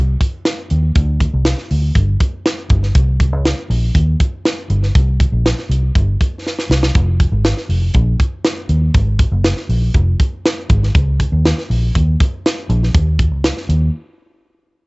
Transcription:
Already playing: C2
0.21 kick, closed hi-hat
0.45 snare, closed hi-hat
0.70 D#2, closed hi-hat
0.95 D2, kick, closed hi-hat
1.20 kick, closed hi-hat
1.34 C2
1.45 snare, closed hi-hat
1.58 snare
1.71 D2, open hi-hat
1.95 G1, kick, closed hi-hat
2.20 kick, closed hi-hat
2.46 snare, closed hi-hat
2.70 G1, kick, closed hi-hat
2.83 snare
2.95 C2, kick, closed hi-hat
3.20 kick, closed hi-hat
3.33 C#2
3.45 snare, closed hi-hat
3.70 A#1, open hi-hat
3.95 D#2, kick, closed hi-hat
4.20 kick, closed hi-hat
4.45 snare, closed hi-hat
4.70 G1, closed hi-hat
4.83 snare
4.95 C2, kick, closed hi-hat
5.20 kick, closed hi-hat
5.32 A#1
5.46 snare, closed hi-hat
5.59 snare
5.69 C2, closed hi-hat
5.95 G1, kick, closed hi-hat
6.21 kick, closed hi-hat
6.46 snare
6.59 snare
6.69 C2, snare
6.83 snare
6.95 F1, kick, closed hi-hat
7.20 kick, closed hi-hat
7.32 G#1
7.45 snare, closed hi-hat
7.57 snare
7.69 F1, open hi-hat
7.94 A#1, kick, closed hi-hat
8.20 kick, closed hi-hat
8.45 snare, closed hi-hat
8.69 D#2, closed hi-hat
8.94 G#1, kick, closed hi-hat
9.19 kick, closed hi-hat
9.32 F#1
9.44 snare, closed hi-hat
9.57 snare
9.69 A#1, open hi-hat
9.94 F1, kick, closed hi-hat
10.20 kick, closed hi-hat
10.46 snare, closed hi-hat
10.69 G#1, kick, closed hi-hat
10.83 snare
10.95 C#2, kick, closed hi-hat
11.20 kick, closed hi-hat
11.32 D#2
11.45 snare, closed hi-hat
11.58 snare
11.70 A#1, open hi-hat
11.95 D#2, kick, closed hi-hat
12.20 kick, closed hi-hat
12.46 snare, closed hi-hat
12.69 A#1, closed hi-hat
12.83 snare
12.94 D#2, kick, closed hi-hat
13.19 kick, closed hi-hat
13.31 C#2
13.44 snare, closed hi-hat
13.57 snare
13.69 D#2, closed hi-hat

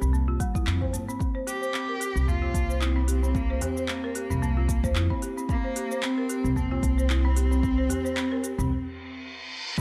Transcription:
0.01 C2 C4, tabla tin, tabla ge, shaker
0.13 A#3, shaker
0.28 F4, tabla tin
0.40 G3, kick, open hi-hat, shaker
0.55 E4, kick, shaker
0.67 F2 C4, clap, shaker
0.81 C5, kick, tabla na, tabla tin
0.93 G1 A#3, open hi-hat, shaker
1.08 C4, shaker
1.20 C4, kick, shaker
1.35 C5
1.47 G4, open hi-hat, shaker
1.62 C5, shaker
1.74 C4, clap, shaker
1.89 A#4
2.00 G4, open hi-hat, shaker
2.15 C2 C4, tabla tin, shaker
2.27 A#3 F4, kick, tabla ge, shaker
2.42 F4, tabla na
2.54 C2 A#3, kick, open hi-hat, shaker
2.69 C5, shaker
2.81 C4 E4, clap, shaker
2.96 C4, tabla tin
3.08 C4 G4, open hi-hat, shaker
3.23 C4, tabla na, tabla tin, shaker
3.35 A#3 C4, kick, shaker
3.50 C5
3.61 C4 G4, open hi-hat, tabla na, tabla ge, shaker
3.77 C5, shaker
3.88 A#3 C4, clap, shaker
4.04 A#4, tabla na
4.15 G4, open hi-hat, shaker
4.30 C2 C4, tabla tin, tabla ge, shaker
4.42 A#3, shaker
4.57 F4, tabla tin
4.69 A#3, kick, open hi-hat, shaker
4.84 C5, kick, shaker
4.96 F2 E4, clap, shaker
5.10 C4, kick, tabla na, tabla tin
5.22 G4, open hi-hat, shaker
5.37 C4, shaker
5.49 A#3 C4, kick, shaker
5.64 C5
5.76 G4, open hi-hat, shaker
5.91 C5, shaker
6.03 C4, clap, shaker
6.18 A#4
6.29 G4, open hi-hat, shaker
6.44 C2 C4, tabla tin, shaker
6.56 A#3 C4, kick, tabla ge, shaker
6.71 F4, tabla na
6.83 C2 A#3, kick, open hi-hat, shaker
6.98 C5, shaker
7.09 E4, clap, shaker
7.25 C4, tabla tin
7.36 G4, open hi-hat, shaker
7.51 C4, tabla na, tabla tin, shaker
7.63 C4, kick, shaker
7.78 C5
7.90 G4, open hi-hat, tabla na, tabla ge, shaker
8.05 C5, tabla tin, shaker
8.17 C4, clap, shaker
8.32 A#4, tabla na
8.43 G4, open hi-hat, shaker
8.59 C2 C4, tabla tin, tabla ge, shaker
8.71 reverse cymbal
9.78 C4, kick

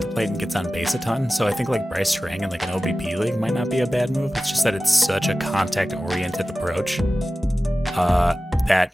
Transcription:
Already playing: E3 G3
0.00 B3 G4 B4
0.20 E5, closed hi-hat, open hi-hat
0.28 closed hi-hat
0.35 closed hi-hat
0.42 closed hi-hat
0.50 closed hi-hat
0.57 closed hi-hat
0.64 D5, closed hi-hat
0.86 F#5, clap, closed hi-hat
0.93 closed hi-hat
1.01 closed hi-hat
1.08 E5, closed hi-hat
1.30 F#5, closed hi-hat
1.51 G5, cross-stick, closed hi-hat
1.74 E5, closed hi-hat
1.96 D5, closed hi-hat
2.17 closed hi-hat
2.39 E5, closed hi-hat
2.51 closed hi-hat
2.61 F#5, clap, closed hi-hat
2.67 closed hi-hat
2.73 closed hi-hat
2.78 E3, closed hi-hat
2.83 G3 B3 G4 E5, cross-stick, closed hi-hat
3.05 D5, closed hi-hat
3.11 closed hi-hat
3.17 closed hi-hat
3.22 closed hi-hat
3.27 C5, closed hi-hat
3.46 D3 G3 B3 B4, closed hi-hat
3.51 G4
3.71 E5, closed hi-hat, open hi-hat
3.78 closed hi-hat
3.85 closed hi-hat
3.93 closed hi-hat
4.00 closed hi-hat
4.07 closed hi-hat
4.14 D5, closed hi-hat
4.36 F#5, clap, closed hi-hat
4.44 closed hi-hat
4.51 closed hi-hat
4.58 E5, closed hi-hat
4.80 F#5, closed hi-hat
5.02 G5, cross-stick, closed hi-hat
5.22 D3 F#3 A3 E5, closed hi-hat
5.26 F#4
5.46 D5, closed hi-hat, open hi-hat
5.53 closed hi-hat
5.58 clap, closed hi-hat
5.68 closed hi-hat
5.90 E5, closed hi-hat
6.12 F#5, clap, closed hi-hat
6.17 closed hi-hat
6.23 closed hi-hat
6.28 closed hi-hat
6.33 E5, cross-stick, closed hi-hat
6.41 closed hi-hat
6.48 closed hi-hat
6.55 D5, closed hi-hat
6.67 closed hi-hat
6.77 C5, closed hi-hat
6.97 E1 E3 G3 B3 B4, kick, closed hi-hat
7.02 G4
7.21 E5, closed hi-hat, open hi-hat
7.28 closed hi-hat
7.36 closed hi-hat
7.43 E1, closed hi-hat
7.50 closed hi-hat
7.58 closed hi-hat
7.65 D5, closed hi-hat
7.87 F#5, clap, closed hi-hat
7.94 closed hi-hat
8.01 closed hi-hat
8.09 E1 E5, kick, closed hi-hat
8.30 F#5, closed hi-hat
8.52 E1 G5, kick, cross-stick, closed hi-hat

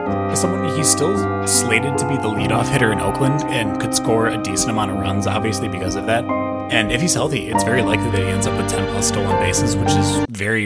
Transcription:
0.06 G2 C4 G4 D#5 G5
0.43 C4
0.78 D#4 G4
1.15 G2 B3 F5 G#5
1.54 B3
1.77 D4
1.95 F4 G#4
2.37 C2 C4 D4 D#5 G5
2.80 G4
3.22 D#4
3.64 C4 D#5 G5
4.06 D#4
4.49 G4
4.92 G2
5.37 G4
5.86 D#4
6.29 C4 D#5 C6
6.72 D#4
7.15 G4
7.52 G1 G2 A#3 D4 D5 A#5
7.57 D5
7.83 D4
8.13 A#4
8.44 G4
8.73 A#3
8.99 G4
9.29 A#3 C5 A5
9.58 D4
9.85 D3 A#3 D4 A#4 D5 G5
10.15 D4

